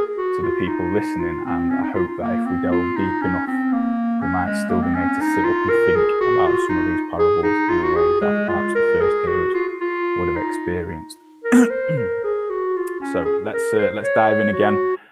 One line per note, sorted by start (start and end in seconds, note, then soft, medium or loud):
0.17 0.42 F#4 medium
0.43 0.69 F4 medium
0.68 1.21 D#4 medium
1.20 1.44 F4 medium
1.45 1.71 C4 medium
1.70 1.82 C#4 medium
1.82 1.88 D#4 medium
1.95 2.06 F4 medium
2.20 2.47 A#3 medium
2.46 2.71 C4 medium
2.72 2.98 F4 medium
2.96 3.23 D#4 medium
3.22 3.46 C#4 medium
3.47 3.74 C4 medium
3.72 4.22 A#3 medium
4.21 4.45 C#4 medium
4.45 4.71 G#3 medium
4.69 4.84 A#3 medium
4.83 4.96 C4 medium
4.95 5.23 C#4 medium
5.21 5.46 D#4 medium
5.45 5.71 F4 medium
5.69 5.97 A#4 medium
5.96 6.20 G#4 medium
6.21 6.48 F#4 loud
6.46 6.68 F4 loud
6.69 7.00 D#4 medium
7.19 7.42 G#4 medium
7.43 7.71 D#4 medium
7.69 7.84 F4 medium
7.83 7.97 F#4 medium
7.96 8.20 G#4 medium
8.21 8.50 G#3 medium
8.48 8.74 F4 medium
8.75 9.02 A#4 medium
9.01 9.28 G#4 medium
9.27 9.53 F#4 medium
9.54 9.66 F4 medium
9.80 10.38 F4 medium
10.36 10.90 D#4 medium
11.44 11.72 A#4 medium
11.70 11.99 C5 medium
11.97 12.23 A#4 medium
12.24 12.51 G#4 medium
12.50 12.78 F#4 medium
12.76 12.99 F4 medium
13.00 13.25 C#4 medium
13.25 13.37 G#4 medium
13.53 13.77 A#4 medium
13.78 13.89 C5 medium
14.03 14.52 C#5 medium
14.53 14.97 F#4 medium